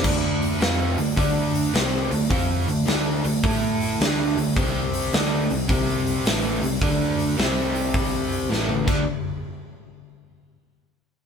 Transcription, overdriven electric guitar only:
X:1
M:4/4
L:1/8
Q:"Swing" 1/4=106
K:Clyd
V:1 name="Overdriven electric guitar"
[D,A,D]2 [=F,C=F] [D,A,] [D,A,D]2 [C,G,C] [D,A,] | [=F,C=F] [D,A,] [D,A,D] [D,A,] [A,EA]2 [D,A,D] [D,A,] | [C,G,C]2 [D,A,D] [C,G,] [C,G,C]2 [A,,E,A,] [C,G,] | [D,A,D]2 [C,G,C]4 [A,,E,A,] [D,A,D] |
z8 |]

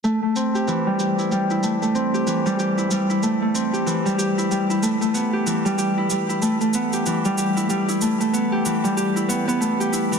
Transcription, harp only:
X:1
M:4/4
L:1/16
Q:"Swing 16ths" 1/4=94
K:Am
V:1 name="Harp"
A, A, C G E, G, G E G, E A, A, C G E, G, | G E G, E A, A, C G E, G, G E G, E A, A, | B, G E, G, G E G, E A, A, B, G E, G, G E | G, E A, A, B, G E, G, G E B, B, A, G E E, |]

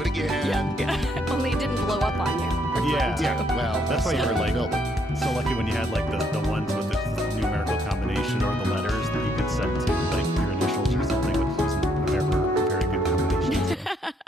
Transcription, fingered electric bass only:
X:1
M:4/4
L:1/16
Q:1/4=122
K:Em
V:1 name="Fingered electric bass" clef=bass
G,,,3 G,,3 D,,2 z E,,,4 G,,,3 | E,,,3 E,,3 B,,,2 z D,,4 E,,,3 | E,,,3 E,,3 B,,,2 z D,,4 E,,,3 | _E,,3 _E,3 G,,2 z A,,,4 E,,3 |
B,,,3 B,,3 F,,2 z A,,,4 B,,,3 | [K:Emix] E,,2 C,, E,2 z3 C,,2 B,,,4 C,,2 | D,,2 C,, D,2 z3 F,,2 E,,4 F,,2 |]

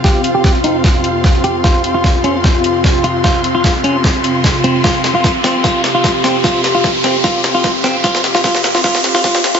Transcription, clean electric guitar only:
X:1
M:4/4
L:1/16
Q:1/4=150
K:Cphr
V:1 name="Clean electric guitar"
G2 z G2 z E z6 z G z | F2 z F2 z D z6 z F z | F2 z F2 z D z6 z C z | F2 z F2 z C z F2 z F2 z C z |
F2 z F2 z C z F2 z F2 z C z | F2 z F F2 z F F2 z F F2 z F |]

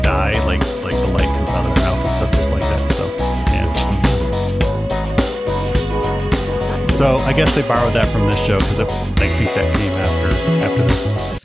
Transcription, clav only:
X:1
M:4/4
L:1/16
Q:"Swing 16ths" 1/4=105
K:E
V:1 name="Clav"
C, z [E,B,D] z C, z [E,B,D] [B,D] [B,D] C, [E,B,D] z3 [E,B,D] z | C, z [E,B,D] [B,D] C, z [E,B,D] [B,D] [B,D] C, [E,B,D] z [B,D] C, [E,B,D] z | [G,,D,] z [F,B,D] [B,D] [G,,D,] z [F,B,D] [B,D] [B,D] [G,,D,] [F,B,D] z [B,D] [G,,D,] [F,B,D] z | [G,,D,] z [F,B,D] [B,D] [G,,D,] z [F,B,D] [B,D] [B,D] [G,,D,] [F,B,D] z [B,D] [G,,D,] [F,B,D] z |
E, z [G,CF] [CF] E, z [G,CF] [CF] [CF] E, [G,CF] z [CF] E, [G,CF] z |]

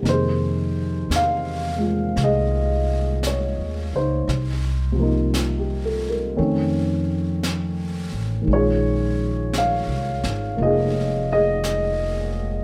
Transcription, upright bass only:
X:1
M:4/4
L:1/8
Q:"Swing" 1/4=57
K:Bbm
V:1 name="Upright bass" clef=bass
F,,2 =E,,2 C,,2- (3C,, _E,, D,, | C,,4 F,,3 =A,,, | B,,,2- (3B,,, C,, A,,, F,,,4 |]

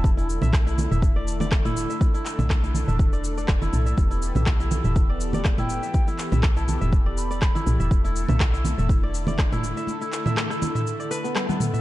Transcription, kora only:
X:1
M:4/4
L:1/16
Q:"Swing 16ths" 1/4=122
K:Dmix
V:1 name="Kora"
z E z e z E z e z d z d z E z e | z E z e z E z e z d z d z E z e | z E z e z E z e z d z d z E z e | z E z e z E z e z d z d z E z e |
z E z e z E z e z d z d z E z e | z E z e z E z e z d B B, z B, z e |]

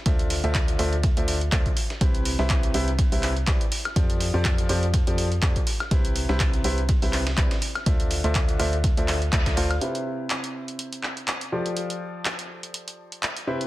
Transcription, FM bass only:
X:1
M:4/4
L:1/16
Q:"Swing 16ths" 1/4=123
K:C
V:1 name="FM bass" clef=bass
D,,3 D,,3 D,,3 D,,3 D,, z3 | C,,3 C,,3 C,,3 C,,3 C,, z3 | F,,3 F,,3 F,,3 F,,3 F,, z3 | C,,3 C,,3 C,,3 C,,3 C,, z3 |
D,,3 D,,3 D,,3 D,,3 D,,2 D,,2 | z16 | z16 |]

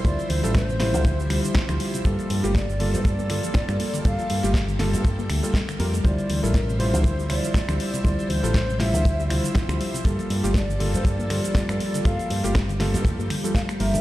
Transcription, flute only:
X:1
M:4/4
L:1/16
Q:"Swing 16ths" 1/4=120
K:Gdor
V:1 name="Flute"
d2 c2 c8- c2 z2 | z4 d3 c d8 | f4 z12 | d3 B3 c2 c2 d6 |
d2 c4 e4 z6 | z4 d3 c d8 | f4 z8 f2 e2 |]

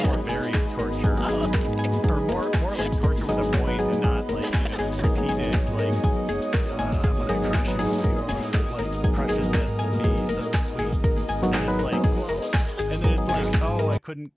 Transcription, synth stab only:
X:1
M:4/4
L:1/16
Q:"Swing 16ths" 1/4=120
K:G#m
V:1 name="Synth stab"
[F,B,DG] z6 z [F,B,DG] [F,B,DG]6- [F,B,DG] | [F,B,DG]2 z8 [F,B,DG]3 [F,B,DB] [F,B,DG]2 | [F,B,DG] z6 z [F,B,DG] [F,B,DG]6- [F,B,DG] | [F,B,DG]2 z8 [F,B,DG]3 [F,B,DB] [F,B,DG]2 |
[F,B,DG] z6 z [F,B,DG] [F,B,DG]6- [F,B,DG] | [F,B,DG]2 z8 z [F,B,DF] [F,B,DG] [F,B,DB] z [F,B,DG] | [B,DG] z6 z [F,B,DG] [F,B,DG]6- [F,B,DG] |]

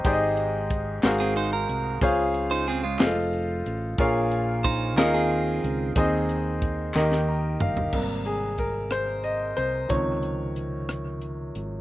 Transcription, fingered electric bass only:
X:1
M:6/8
L:1/8
Q:3/8=61
K:Ab
V:1 name="Fingered electric bass" clef=bass
A,,,3 A,,,2 C,, | D,,3 F,,,2 =A,,, | B,,,3 E,,2 D,, | E,,3 E,,2 G,,, |
A,,,4- A,,, C,, | D,,4- D,, A,,, |]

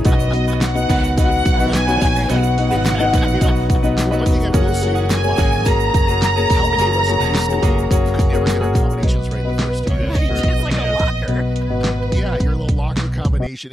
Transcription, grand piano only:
X:1
M:4/4
L:1/16
Q:1/4=107
K:B
V:1 name="Grand piano"
[B,DFd]2 [B,DFd]2 z [B,DFd]2 z [B,DFd]2 z [B,DFd]2 [B,DFc]2 z | [B,DFd]2 [B,DFd]2 z [B,DFd]2 z [B,DFd]2 z [B,DFd]2 [B,DFd]2 z | [A,FGc]2 [A,FGc]2 z [A,FGc]2 z [A,FGc]2 z [A,FGc]2 [A,FGc]2 z | [A,FGc]2 [A,FGc]2 z [A,FGc]2 z [A,FGc]2 z [A,FGc]2 [A,FGA]2 z |
[B,Fd]2 z [B,Fd]4- [B,Fd] z [B,Fd]6 z | [B,Fd]2 z [B,Fd]6- [B,Fd] z4 z [B,Fd] |]
V:2 name="Grand piano" clef=bass
B,,6 z8 z2 | B,,6 z8 z2 | z16 | z16 |
B,,6 z8 z2 | B,,6 z8 z2 |]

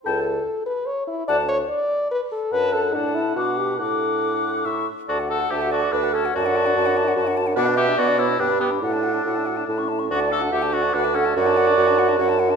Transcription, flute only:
X:1
M:3/4
L:1/16
Q:1/4=144
K:D
V:1 name="Flute"
a2 z8 z2 | a2 z8 z2 | a4 a4 d'4 | d'8 c'2 z2 |
a f a f a f a f a f a f | a f a f a f a f a f a f | f d f d f d f d g b g b | f a f a f a f a a c' a c' |
f a f a f a f a f a f a | f a f a f a f a f a f a |]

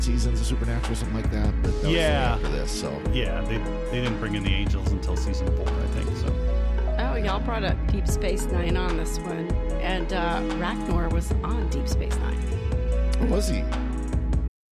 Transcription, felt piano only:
X:1
M:4/4
L:1/8
Q:1/4=149
K:E
V:1 name="Felt piano"
z8 | G2 B G3 A B | c2 B2 z4 | A2 B G3 A B |
c2 d2 z4 | G2 B G3 A B | c2 B2 z4 | A2 B G3 A B |
c2 d2 z4 |]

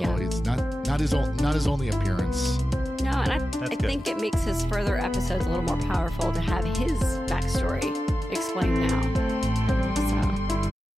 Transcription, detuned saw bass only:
X:1
M:4/4
L:1/16
Q:1/4=112
K:Am
V:1 name="Detuned saw bass" clef=bass
A,,,4 z2 A,,,4 A,,,3 G,,,3 | C,,4- C,, z C,,4 z6 | E,,,4 z2 E,,,4 E,,,3 D,,,3 | F,,,4- F,,, z F,,,4 z6 |
A,,,4 z2 A,,,4 A,,,3 G,,,3 |]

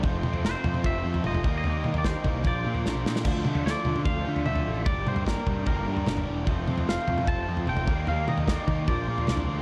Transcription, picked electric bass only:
X:1
M:4/4
L:1/16
Q:1/4=149
K:Dm
V:1 name="Picked electric bass" clef=bass
F,,,2 F,,2 F,,, z F,,2 F,,,2 F,,2 F,,,2 _E,,2 | _E,,2 _E,2 E,, z C,,2 B,,,2 B,,2 B,,,2 B,,2 | D,,2 D,2 D,, z D,2 D,,2 D,2 D,,2 A,,,2 | G,,,2 G,,2 G,,, z G,,2 G,,,2 G,,2 G,,,2 E,,,2 |
F,,,2 F,,2 F,,, z F,,2 F,,,2 F,,2 F,,,2 _E,,2 | _E,,2 _E,2 E,, z E,2 B,,,2 B,,2 C,,2 D,,2 |]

